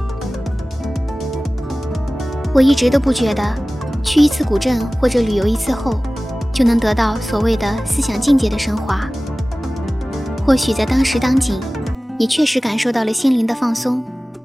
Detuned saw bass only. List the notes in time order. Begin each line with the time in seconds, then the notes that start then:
0.09 A1
0.21 A1
0.34 A1
0.59 D2
0.71 D2
0.84 D2
1.08 D2
1.20 D2
1.33 D2
1.58 D2
1.70 D2
1.83 D2
2.07 D2
2.19 D2
2.32 D2
2.57 D2
2.69 D2
2.82 D2
3.07 D2
3.19 D2
3.32 D2
3.56 D2
3.68 D2
3.81 D2
4.06 D2
4.18 D2
4.31 D2
4.56 A1
4.68 A1
4.80 A1
5.05 A1
5.17 A1
5.30 A1
5.55 A1
5.67 A1
5.80 A1
6.04 A1
6.16 A1
6.29 A1
6.54 A1
6.66 A1
6.79 A1
7.04 A1
7.16 A1
7.28 A1
7.53 A1
7.65 A1
7.78 A1
8.03 A1
8.15 A1
8.27 A1
8.52 D2
8.64 D2
8.77 D2
9.02 D2
9.14 D2
9.27 D2
9.52 D2
9.63 D2
9.76 D2
10.01 D2
10.13 D2
10.26 D2
10.51 D2
10.63 D2
10.75 D2
11.00 D2
11.12 D2
11.25 D2
11.50 D2
11.62 D2
11.75 D2